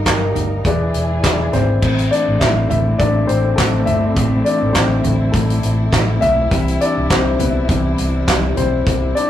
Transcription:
0.00 0.32 G2 medium
0.00 0.61 G3 medium
0.00 0.07 D#4 medium
0.00 0.63 D#4 medium
0.00 0.07 G4 medium
0.00 0.07 A#4 medium
0.00 0.63 A#4 medium
0.00 0.07 D#5 medium
0.06 0.30 G1 medium
0.06 0.54 D#4 medium
0.06 0.54 G4 medium
0.06 0.54 A#4 medium
0.06 0.54 D#5 medium
0.06 kick medium
0.06 snare medium
0.06 clap medium
0.06 closed hi-hat medium
0.35 0.59 G1 medium
0.35 closed hi-hat medium
0.35 floor tom medium
0.64 0.89 E1 medium
0.64 1.81 E3 medium
0.64 1.49 E3 medium
0.64 1.81 D4 medium
0.64 1.12 E4 medium
0.64 1.81 G#4 medium
0.64 1.13 G#4 medium
0.64 1.12 B4 medium
0.64 1.13 D5 medium
0.64 kick medium
0.64 closed hi-hat medium
0.94 1.18 E1 medium
0.94 closed hi-hat medium
1.23 1.48 E1 medium
1.23 1.71 E4 medium
1.23 1.71 G#4 medium
1.23 1.71 B4 medium
1.23 1.52 D5 medium
1.23 1.51 B5 medium
1.23 kick medium
1.23 snare medium
1.23 clap medium
1.23 closed hi-hat medium
1.53 1.77 G#1 medium
1.53 1.81 C4 medium
1.53 2.13 C5 medium
1.53 1.80 D5 medium
1.53 snare soft
1.53 closed hi-hat medium
1.53 floor tom medium
1.80 2.06 A1 medium
1.80 2.66 E3 soft
1.80 6.47 A3 medium
1.80 2.66 A3 soft
1.80 6.47 C4 medium
1.80 2.66 C4 medium
1.80 9.29 E4 medium
1.80 kick loud
1.80 crash medium
1.99 closed hi-hat soft
2.11 2.18 D4 medium
2.11 2.18 D5 medium
2.11 closed hi-hat medium
2.28 2.39 A1 medium
2.40 2.65 A1 medium
2.40 2.68 E4 medium
2.40 2.68 E5 medium
2.40 kick medium
2.40 snare medium
2.40 clap medium
2.40 closed hi-hat medium
2.69 2.94 A1 medium
2.69 2.77 E4 medium
2.69 2.76 E5 medium
2.69 closed hi-hat medium
2.69 floor tom medium
2.98 3.24 A1 medium
2.98 3.27 D4 medium
2.98 3.29 D5 medium
2.98 kick loud
2.98 closed hi-hat medium
3.27 3.53 A1 medium
3.27 3.56 C4 medium
3.27 3.58 C5 medium
3.27 closed hi-hat medium
3.56 3.65 A3 medium
3.56 3.63 A4 medium
3.56 kick medium
3.56 snare loud
3.56 clap medium
3.56 closed hi-hat medium
3.86 4.12 G1 medium
3.86 4.42 E4 medium
3.86 4.47 E5 loud
3.86 closed hi-hat medium
3.86 floor tom medium
4.15 4.41 A1 medium
4.15 6.47 E3 soft
4.15 5.32 A3 soft
4.15 4.74 C4 medium
4.15 kick loud
4.15 closed hi-hat medium
4.45 4.74 D4 medium
4.45 4.76 D5 medium
4.45 closed hi-hat medium
4.62 4.73 A1 medium
4.73 4.99 A1 medium
4.73 5.30 C4 medium
4.73 5.35 C5 medium
4.73 kick medium
4.73 snare medium
4.73 clap medium
4.73 closed hi-hat medium
5.04 5.29 A1 medium
5.04 closed hi-hat medium
5.04 floor tom medium
5.32 5.58 A1 loud
5.32 5.89 A3 medium
5.32 5.88 A4 medium
5.32 kick loud
5.32 closed hi-hat medium
5.50 closed hi-hat medium
5.63 5.88 A1 medium
5.63 closed hi-hat medium
5.93 kick medium
5.93 snare loud
5.93 clap medium
5.93 closed hi-hat medium
6.21 6.46 B1 medium
6.21 6.77 E4 medium
6.21 6.82 E5 loud
6.21 closed hi-hat medium
6.21 floor tom medium
6.50 6.76 C2 medium
6.50 9.29 C3 medium
6.50 7.36 E3 soft
6.50 9.29 G3 medium
6.50 7.36 G3 soft
6.50 7.11 C4 medium
6.50 kick loud
6.50 closed hi-hat medium
6.68 closed hi-hat soft
6.81 7.09 D4 medium
6.81 7.11 D5 medium
6.81 closed hi-hat medium
6.97 7.08 C2 medium
7.10 7.34 C2 medium
7.10 7.39 C4 medium
7.10 7.41 C5 medium
7.10 kick medium
7.10 snare medium
7.10 clap medium
7.10 closed hi-hat medium
7.39 7.64 C2 medium
7.39 8.24 B3 medium
7.39 8.24 B4 medium
7.39 closed hi-hat medium
7.39 floor tom medium
7.69 7.93 C2 loud
7.69 7.95 E3 soft
7.69 7.96 G3 soft
7.69 7.96 C4 medium
7.69 kick loud
7.69 closed hi-hat medium
7.98 8.23 C2 medium
7.98 closed hi-hat medium
8.28 8.52 C2 medium
8.28 kick medium
8.28 snare loud
8.28 clap medium
8.28 closed hi-hat medium
8.57 8.82 B1 medium
8.57 9.13 C4 medium
8.57 9.18 C5 medium
8.57 closed hi-hat medium
8.57 floor tom medium
8.87 9.11 C2 medium
8.87 kick loud
8.87 closed hi-hat medium
9.15 9.23 D4 medium
9.15 9.22 D5 medium
9.15 closed hi-hat medium

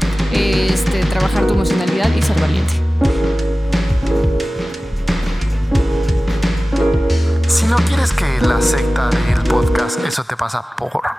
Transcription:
0.00 0.31 G#1 medium
0.00 0.30 B3 medium
0.00 0.31 D#4 medium
0.00 0.32 F#4 medium
0.00 0.33 A#4 medium
0.00 snare medium
0.00 ride medium
0.19 snare loud
0.19 ride medium
0.32 1.67 G#1 medium
0.32 1.31 B3 medium
0.32 1.32 D#4 medium
0.32 snare loud
0.32 ride medium
0.37 1.33 F#4 medium
0.37 1.35 A#4 medium
0.53 snare loud
0.53 ride medium
0.68 snare loud
0.68 ride medium
0.86 snare loud
0.86 ride medium
1.02 snare loud
1.02 ride medium
1.20 snare loud
1.20 ride medium
1.32 2.99 B3 medium
1.32 3.00 D#4 medium
1.32 ride medium
1.38 3.02 F#4 medium
1.38 3.03 A#4 loud
1.54 kick medium
1.70 snare loud
1.70 ride medium
1.87 snare loud
1.87 ride medium
2.03 3.02 D#2 medium
2.03 snare loud
2.03 ride medium
2.21 snare loud
2.21 ride medium
2.37 snare loud
2.37 ride medium
2.56 snare medium
2.71 ride medium
3.01 4.37 G#1 medium
3.01 4.00 C#4 medium
3.01 4.02 E4 medium
3.01 kick loud
3.01 ride medium
3.06 4.03 G#4 medium
3.06 4.04 A#4 loud
3.24 snare soft
3.39 ride medium
3.73 snare loud
3.73 ride medium
3.90 kick loud
4.03 5.69 C#4 medium
4.03 5.70 E4 medium
4.03 ride medium
4.08 5.72 G#4 medium
4.08 5.73 A#4 medium
4.24 kick medium
4.40 ride medium
4.59 snare soft
4.74 ride medium
4.92 5.38 D#1 medium
5.08 snare loud
5.08 ride medium
5.26 snare medium
5.41 5.71 G#1 medium
5.41 ride medium
5.71 7.06 G#1 medium
5.71 6.70 C#4 medium
5.71 6.72 E4 medium
5.71 kick loud
5.71 ride medium
5.77 6.73 G#4 medium
5.77 6.74 A#4 medium
6.08 kick medium
6.08 ride medium
6.28 snare medium
6.43 snare loud
6.43 ride medium
6.72 8.39 C#4 loud
6.72 8.40 E4 medium
6.72 ride medium
6.78 8.41 G#4 medium
6.78 8.43 A#4 loud
6.94 kick medium
7.10 8.08 D#2 medium
7.10 open hi-hat medium
7.44 ride medium
7.62 snare soft
7.77 snare loud
7.77 ride medium
7.96 snare medium
8.11 8.41 F#1 loud
8.11 ride medium
8.41 9.76 G#1 medium
8.41 9.40 B3 loud
8.41 9.41 D#4 medium
8.41 kick loud
8.41 ride medium
8.46 9.42 F#4 medium
8.46 9.44 A#4 loud
8.63 snare soft
8.78 ride medium
9.11 snare loud
9.11 ride medium
9.29 kick medium
9.42 10.14 B3 medium
9.42 10.14 D#4 medium
9.42 ride medium
9.47 10.14 F#4 medium
9.47 10.14 A#4 medium
9.63 kick loud
9.79 ride medium
9.98 snare soft

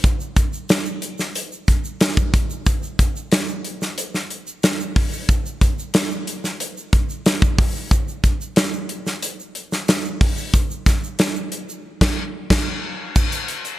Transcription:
0.04 kick loud
0.04 closed hi-hat medium
0.04 shaker medium
0.20 shaker soft
0.36 kick medium
0.36 closed hi-hat medium
0.36 shaker medium
0.53 shaker soft
0.69 snare loud
0.69 closed hi-hat medium
0.69 shaker medium
0.85 shaker soft
1.02 closed hi-hat medium
1.02 shaker soft
1.18 snare soft
1.18 shaker soft
1.35 closed hi-hat medium
1.35 shaker medium
1.52 shaker soft
1.68 kick medium
1.68 closed hi-hat medium
1.68 shaker medium
1.85 shaker soft
2.01 snare loud
2.01 closed hi-hat medium
2.01 shaker medium
2.17 kick loud
2.17 shaker soft
2.34 kick loud
2.34 closed hi-hat medium
2.50 shaker soft
2.66 kick loud
2.66 closed hi-hat medium
2.66 shaker medium
2.83 shaker soft
2.99 kick medium
2.99 closed hi-hat medium
2.99 shaker medium
3.16 shaker soft
3.32 snare loud
3.32 closed hi-hat medium
3.32 shaker medium
3.48 shaker soft
3.64 closed hi-hat medium
3.82 snare soft
3.82 shaker soft
3.98 closed hi-hat medium
3.98 shaker medium
4.14 snare soft
4.14 shaker soft
4.30 closed hi-hat medium
4.47 shaker soft
4.63 snare medium
4.63 closed hi-hat medium
4.63 shaker medium
4.80 shaker soft
4.96 kick medium
4.96 open hi-hat medium
5.13 shaker medium
5.29 kick medium
5.29 closed hi-hat medium
5.29 shaker medium
5.46 shaker soft
5.61 kick medium
5.61 closed hi-hat medium
5.61 shaker medium
5.79 shaker soft
5.94 snare loud
5.94 closed hi-hat medium
5.94 shaker medium
6.11 shaker soft
6.27 closed hi-hat medium
6.44 snare soft
6.44 shaker soft
6.60 closed hi-hat medium
6.60 shaker medium
6.77 shaker soft
6.93 kick medium
6.93 closed hi-hat medium
7.10 shaker soft
7.26 snare loud
7.26 closed hi-hat medium
7.26 shaker medium
7.42 kick loud
7.42 shaker soft
7.58 kick loud
7.58 open hi-hat medium
7.76 shaker soft
7.91 kick medium
7.91 closed hi-hat medium
7.91 shaker medium
8.08 shaker soft
8.24 kick medium
8.24 closed hi-hat medium
8.24 shaker medium
8.41 shaker soft
8.56 snare loud
8.56 closed hi-hat medium
8.56 shaker medium
8.73 shaker soft
8.89 closed hi-hat medium
9.06 snare soft
9.06 shaker soft
9.23 closed hi-hat medium
9.23 shaker medium
9.40 shaker soft
9.55 closed hi-hat soft
9.72 snare soft
9.72 shaker soft
9.88 snare loud
9.88 closed hi-hat medium
9.88 shaker medium
10.05 shaker soft
10.21 kick loud
10.21 open hi-hat medium
10.37 shaker soft
10.54 kick medium
10.54 closed hi-hat medium
10.54 shaker medium
10.71 shaker soft
10.86 kick medium
10.86 snare soft
10.86 closed hi-hat medium
10.86 shaker medium
11.03 shaker soft
11.19 snare loud
11.19 closed hi-hat medium
11.19 shaker medium
11.36 shaker soft
11.52 closed hi-hat medium
11.52 shaker soft
11.69 shaker soft
12.01 kick medium
12.01 snare loud
12.01 crash medium
12.50 kick medium
12.50 snare loud
12.50 crash medium
13.16 kick loud
13.16 crash medium
13.16 shaker medium
13.32 closed hi-hat medium
13.32 shaker soft
13.48 closed hi-hat medium
13.65 closed hi-hat soft
13.65 shaker soft

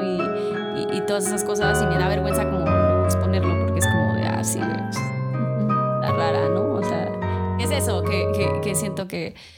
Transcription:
0.00 1.62 B2 medium
0.00 2.99 F#3 soft
0.00 0.18 E4 medium
0.00 0.19 F#4 medium
0.00 2.65 D#5 medium
0.00 0.18 E5 medium
0.00 1.16 F#5 medium
0.00 0.67 D#6 medium
0.00 1.14 F#6 medium
0.18 0.50 G#3 medium
0.18 0.52 E4 soft
0.18 0.53 F#4 medium
0.18 1.63 E5 medium
0.18 1.63 E6 medium
0.51 1.24 G#3 medium
0.51 0.88 E4 medium
0.51 0.88 F#4 medium
0.51 1.62 G#5 medium
0.56 1.62 G#6 medium
0.89 1.25 E4 medium
0.89 1.24 F#4 medium
1.25 1.62 G#3 medium
1.25 1.63 E4 medium
1.25 1.95 F#4 medium
1.61 2.70 D#2 medium
1.61 3.88 F#5 medium
1.61 3.87 F#6 loud
1.95 2.30 C#4 medium
1.95 2.30 F#4 medium
2.30 2.69 A#3 soft
2.30 3.03 C#4 medium
2.30 3.86 F#4 medium
2.30 4.99 E5 medium
2.30 2.92 E6 medium
2.66 3.86 F#2 medium
2.66 3.86 D#5 medium
2.66 3.98 D#6 medium
3.04 3.42 C#4 soft
3.04 3.41 E4 medium
3.40 4.97 A3 soft
3.40 3.86 C#4 soft
3.40 4.22 E4 soft
3.40 3.86 C#5 medium
3.46 3.86 C#6 medium
3.82 4.97 A2 medium
3.82 4.98 A5 medium
3.82 4.97 A6 loud
4.22 4.59 C4 soft
4.22 4.59 E4 medium
4.58 5.68 G3 soft
4.58 6.08 C4 soft
4.58 4.99 E4 soft
4.58 6.08 G5 medium
4.62 6.08 G6 medium
4.95 6.07 C3 medium
4.95 6.08 C5 medium
4.95 6.07 C6 medium
5.33 5.69 A#3 soft
5.33 5.69 D#4 soft
5.69 6.08 G3 soft
5.69 6.42 A#3 soft
5.69 6.42 D#4 soft
5.69 9.02 D#5 medium
5.69 9.02 D#6 medium
6.07 7.25 G#2 medium
6.07 8.04 C#5 medium
6.07 7.38 C#6 medium
6.43 6.81 A#3 soft
6.43 6.81 D#4 medium
6.82 9.02 F#3 soft
6.82 8.40 A#3 soft
6.82 7.62 D#4 soft
6.82 7.25 B4 medium
6.82 7.24 B5 medium
7.21 8.48 F#2 medium
7.21 9.02 A#4 soft
7.21 9.02 A#5 medium
7.62 8.03 G#3 soft
7.62 8.04 D#4 soft
8.03 8.48 E3 soft
8.03 8.49 G#3 soft
8.03 9.02 D#4 soft
8.03 9.02 C#5 soft
8.03 9.02 C#6 medium
8.39 9.02 B2 soft
8.39 9.02 D#3 soft
8.39 9.02 A#3 soft
8.39 9.02 C#4 soft
8.43 9.02 B4 soft
8.43 9.02 B5 medium

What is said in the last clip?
Y, y, y todas esas cosas, y me da vergüenza como luego exponerlo, porque es como de, ah, sí, güey, pues, la rara, ¿no? O sea, ¿qué es eso? Que, que, que, siento que